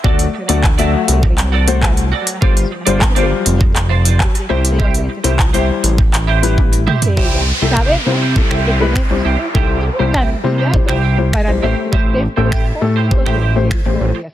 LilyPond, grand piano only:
\new Staff \with { instrumentName = "Grand piano" } { \time 4/4 \key c \major \tempo 4 = 101 <a fis' d''>16 r8 <a fis' d''>16 r16 <a fis' e''>8. r8. <a fis' c''>8 r8. | <g f' c''>16 r8 <g f' c''>16 r16 <g f' c''>4 r4 r16 <g e' c''>8~ | <g e' c''>8 r16 <g e' c''>16 r16 <g e' c''>8. r8. <g e' b'>8 r8. | <g e' c''>16 r8 <g e' a'>16 r8 <g e' c''>16 r16 <g e' a'>16 r8 <g e' b'>16 r16 <g e' c''>16 r8 |
<g e' a'>16 r8 <g e' c''>16 r8 <g e' c''>16 r16 <g e' c''>16 r8 <g e' c''>16 r16 <g e' c''>16 <a g' c''>8~ | <a g' c''>8 r16 <a g' a'>16 r8 <a g' a'>16 r16 <a g' c''>16 r8 <a g' c''>16 r16 <a g' c''>16 r8 | }